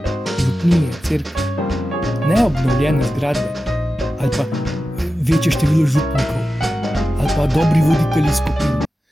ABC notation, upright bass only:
X:1
M:3/4
L:1/8
Q:"Swing" 1/4=183
K:Ebmix
V:1 name="Upright bass" clef=bass
A,,2 _G,,2 F,,2 | E,,2 G,,2 F,,2 | B,,,2 F,,,2 G,,,2 | A,,, z C,,2 B,,,2 |
(3=A,,, ^F,,, E,,, =A,,2 ^F,, z | E,,2 B,,2 G,,2 | C,,2 B,,,2 ^G,,,2 | F,,,2 G,,,2 A,,,2 |
B,,,2 C,,2 =D,,2 |]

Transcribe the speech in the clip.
župnije, cerkve. Ne obnovljene zgradbe ali pa eh, večje število župnikov ali pa dobri voditelji skupin.